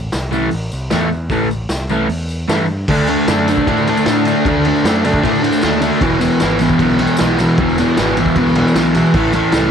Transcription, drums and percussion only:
0.12 snare, open hi-hat, tambourine
0.33 tambourine
0.51 open hi-hat
0.72 tambourine
0.90 snare, open hi-hat, tambourine
1.12 tambourine
1.30 kick, open hi-hat, tambourine
1.51 tambourine
1.69 snare, open hi-hat, tambourine
1.89 tambourine
2.09 open hi-hat, tambourine
2.29 tambourine
2.49 snare, open hi-hat, tambourine
2.68 tambourine
2.88 kick, crash, tambourine
3.07 ride, tambourine
3.18 tambourine
3.27 snare, ride, tambourine
3.48 ride, tambourine
3.57 kick
3.67 kick, ride, tambourine
3.78 tambourine
3.87 ride, tambourine
3.97 tambourine
4.06 snare, ride, tambourine
4.25 ride, tambourine
4.45 kick, ride, tambourine
4.65 ride
4.76 tambourine
4.85 snare, ride, tambourine
5.04 ride, tambourine
5.14 kick, tambourine
5.24 kick, ride, tambourine
5.35 tambourine
5.44 ride, tambourine
5.53 tambourine
5.61 snare, ride, tambourine
5.72 tambourine
5.82 ride, tambourine
5.93 tambourine
6.01 kick, ride, tambourine
6.21 ride, tambourine
6.40 snare, ride, tambourine
6.59 ride, tambourine
6.69 kick, tambourine
6.79 kick, ride, tambourine
6.90 tambourine
6.98 ride, tambourine
7.07 tambourine
7.17 snare, ride, tambourine
7.39 ride, tambourine
7.49 tambourine
7.58 kick, ride
7.70 tambourine
7.78 ride, tambourine
7.89 tambourine
7.97 snare, ride, tambourine
8.17 ride, tambourine
8.26 kick, tambourine
8.36 kick, ride, tambourine
8.49 tambourine
8.55 ride, tambourine
8.68 tambourine
8.75 snare, ride, tambourine
8.94 ride, tambourine
9.06 tambourine
9.14 kick, crash, tambourine
9.33 ride, tambourine
9.44 tambourine
9.52 snare, ride, tambourine

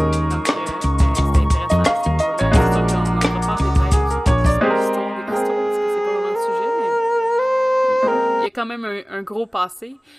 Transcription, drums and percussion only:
0.12 closed hi-hat, maracas
0.30 maracas
0.45 finger snap, cross-stick, closed hi-hat, maracas
0.66 cross-stick, maracas
0.81 closed hi-hat, maracas
0.99 kick, cross-stick, closed hi-hat, maracas
1.15 closed hi-hat, maracas
1.34 kick, maracas
1.50 kick, closed hi-hat, maracas
1.70 cross-stick, maracas
1.84 finger snap, cross-stick, closed hi-hat, maracas
2.03 maracas
2.19 closed hi-hat, maracas
2.38 maracas
2.53 kick, closed hi-hat, maracas
2.73 maracas
2.88 closed hi-hat, maracas
3.05 maracas
3.21 finger snap, cross-stick, closed hi-hat, maracas
3.42 maracas
3.57 open hi-hat, maracas
3.75 kick, maracas
3.91 kick, closed hi-hat, maracas
4.10 maracas
4.26 kick, closed hi-hat, maracas
4.45 kick, cross-stick, maracas

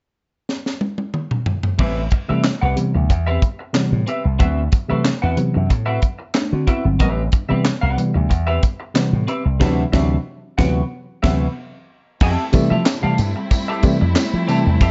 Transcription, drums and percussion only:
0.49 snare
0.66 snare
0.81 high tom
0.98 high tom
1.14 mid tom
1.31 mid tom
1.46 floor tom
1.63 floor tom
1.79 kick, crash
2.11 kick, closed hi-hat
2.44 snare, clap, closed hi-hat
2.77 closed hi-hat
3.10 kick, closed hi-hat
3.42 kick, closed hi-hat
3.75 snare, clap, closed hi-hat
4.07 closed hi-hat
4.40 kick, closed hi-hat
4.72 kick, closed hi-hat
5.05 snare, clap, closed hi-hat
5.37 closed hi-hat
5.70 kick, closed hi-hat
6.02 kick, closed hi-hat
6.35 snare, clap, closed hi-hat
6.67 kick, closed hi-hat
7.00 kick, closed hi-hat
7.32 kick, closed hi-hat
7.65 snare, clap, closed hi-hat
7.98 closed hi-hat
8.31 kick, closed hi-hat
8.63 kick, closed hi-hat
8.96 snare, clap, closed hi-hat
9.28 closed hi-hat
9.61 kick, snare, crash
9.93 kick, snare
10.59 kick, snare
11.24 kick, snare, crash
12.20 kick, crash, tambourine
12.53 kick, closed hi-hat, tambourine
12.86 snare, clap, closed hi-hat, tambourine
13.18 closed hi-hat, tambourine
13.51 kick, closed hi-hat, tambourine
13.83 kick, closed hi-hat, tambourine
14.16 snare, clap, closed hi-hat, tambourine
14.49 closed hi-hat, tambourine
14.80 kick, closed hi-hat, tambourine

